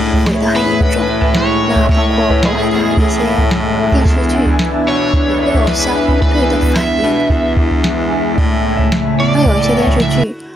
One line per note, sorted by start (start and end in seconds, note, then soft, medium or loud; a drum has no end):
0.00 0.24 A2 loud
0.00 1.88 A2 medium
0.00 1.34 G#3 medium
0.00 0.52 C#4 medium
0.00 0.26 E4 medium
0.00 4.01 E4 medium
0.00 4.01 C#5 medium
0.00 4.01 E5 medium
0.00 10.24 G#5 medium
0.13 floor tom medium
0.26 1.07 E4 medium
0.26 snare loud
0.53 0.80 E2 medium
0.53 2.15 C#4 medium
0.53 1.37 B4 medium
0.80 1.85 A2 medium
0.80 2.96 E3 medium
0.80 kick medium
0.80 floor tom medium
1.08 1.61 E4 medium
1.21 floor tom medium
1.34 3.50 G#3 medium
1.34 1.86 C#5 medium
1.34 snare medium
1.62 2.43 E4 medium
1.76 floor tom medium
1.89 4.05 A2 medium
1.89 2.66 A2 loud
1.89 2.46 C#5 medium
1.89 kick loud
1.89 floor tom loud
2.16 2.69 C#4 medium
2.30 floor tom medium
2.43 3.23 E4 medium
2.43 3.21 G#4 medium
2.43 snare loud
2.70 2.96 E2 medium
2.70 4.10 C#4 medium
2.97 4.01 A2 loud
2.97 4.35 E3 medium
2.97 kick medium
2.97 floor tom medium
3.24 3.78 E4 medium
3.38 floor tom medium
3.51 4.35 G#3 medium
3.51 snare medium
3.78 4.35 E4 medium
3.92 floor tom medium
4.05 6.20 E2 medium
4.05 4.57 E2 medium
4.05 8.33 D4 medium
4.05 8.34 B4 medium
4.05 10.24 E5 medium
4.05 kick loud
4.05 floor tom loud
4.32 4.85 D4 medium
4.46 floor tom medium
4.59 5.39 E4 medium
4.59 snare medium
4.86 5.12 B2 medium
4.86 6.47 D4 medium
4.86 5.71 C#5 medium
5.13 6.18 E2 medium
5.13 7.29 E3 medium
5.13 kick medium
5.13 floor tom medium
5.40 5.94 E4 medium
5.54 floor tom medium
5.67 7.84 G#3 medium
5.67 6.21 B4 medium
5.67 snare medium
5.94 6.75 E4 medium
6.08 floor tom medium
6.21 8.37 E2 medium
6.21 6.99 E2 medium
6.21 6.78 B4 medium
6.21 kick loud
6.21 floor tom medium
6.48 7.01 D4 medium
6.62 floor tom medium
6.75 7.56 E4 medium
6.75 7.53 E5 medium
6.75 snare loud
7.02 7.28 B2 medium
7.02 8.43 D4 soft
7.30 8.34 E2 loud
7.30 9.45 E3 medium
7.30 kick medium
7.30 floor tom medium
7.56 8.10 E4 medium
7.56 kick medium
7.71 floor tom medium
7.84 10.00 G#3 medium
7.84 snare medium
8.11 8.91 E4 medium
8.37 10.24 A2 medium
8.37 8.89 A2 loud
8.37 10.24 C#3 medium
8.37 10.24 A5 medium
8.37 kick loud
8.37 floor tom loud
8.64 9.18 C#4 medium
8.79 floor tom medium
8.92 9.73 E4 medium
8.92 snare loud
9.19 9.45 E2 medium
9.19 9.31 B3 medium
9.19 9.77 D5 medium
9.46 10.24 A2 medium
9.46 10.24 E3 medium
9.46 kick medium
9.46 floor tom soft
9.73 10.24 E4 medium
9.73 10.01 C#5 medium
9.87 floor tom medium
10.00 10.24 G#3 medium
10.00 10.24 E5 loud
10.00 snare medium